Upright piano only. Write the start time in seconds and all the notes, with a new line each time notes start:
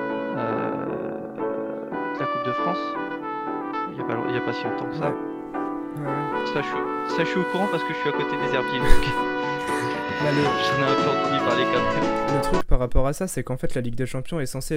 Already playing: C#2 C#3 A3 C#4 E4 A4 B4
0.09 A3 C#4 E4 A4
0.50 A3 C#4 E4 G4
0.86 A3 C#4 E4 F#4
1.39 A3 C#4 E4 A4
1.91 E2 B2 B3 D4 E4 G4
2.57 B3 D4 E4 A4
2.94 B3 D4 E4 G4
3.46 B3 D4 E4 G4
3.98 E2 B2 B3 D4 E4 F#4
4.23 B3 D4 E4 F#4
4.64 B3 D4 E4 G4
5.02 B3 D4 E4 A4
5.54 B3 D4 E4 G4
6.05 B3 D4 E4 G4
6.31 D2 A2 B3 D4 F#4 A4
6.71 B3 D4 F#4 A4
7.09 B3 D4 F#4 A4
7.61 B3 D4 F#4 B4
8.13 B3 D4 F#4 A4
8.39 D2 A2 B3 D4 F#4 B4
8.79 B3 D4 F#4 A4
9.16 B3 D4 F#4 B4 B5
9.42 A5
9.68 B3 D4 F#4 A4 F#5
9.94 D5
10.20 B3 D4 F#4 A4 E5
10.46 A2 E3 A3 C#4 E4 A4
10.86 A3 C#4 E4 A4
11.38 A3 C#4 E4 F#4
11.75 A3 C#4 E4 B4
12.27 A3 C#4 E4 G4
12.53 B2 F#3 B3 D4 F#4 B4